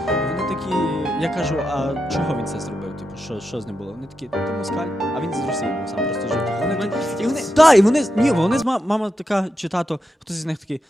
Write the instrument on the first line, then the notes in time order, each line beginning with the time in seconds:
grand piano
Already playing: D#1 D#2 G3 A#3 D#4 A#4 D#5 G5 A5 A#5 C6 D6
0.08 C2 G#4 C5 D#5
0.39 G#3 C4 D#4 C6
0.71 G#3 C4 D#4 A#5
1.05 G#3 C4 D#4 G#5
1.24 F5
1.40 D2 A4 C5 D#5
1.58 D5
1.78 F#3 C4 D#4
1.96 F#5
2.10 G2 G3 A#3
2.14 G1 D4 A#4 D5 G5
4.33 G2 G4 A#4 D5
4.68 G3 A#3 D4 A#5
5.00 G3 A#3 D4 A5
5.33 G3 A#3 D4 G5
5.48 D#5
5.63 G3 A#3 D4 F5
5.98 G3 A#3 D4 D#5
6.15 C5
6.31 A#2 G4 A#4 D5
6.47 F5
6.61 G3 A#3 D4 D#5
6.92 G3 A#3 D4 G4 A#4 D5
7.26 G3 A#3 D4
7.57 G3 A#3 D4
7.88 G3 A#3 D4
8.17 A#2 A#4 D5 F5
8.35 A#5
8.51 F3 A#3 D4 D6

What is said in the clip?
І вони такі, я кажу, а чого він це зробив? Типу, що, що з ним було? Вони такі, ну там москаль, а він з Росії був, сам просто жив тут. Вони такі- і вони, піздець. та, і вони, ні, вони з ма- мама така чи тато, хтось із них такий,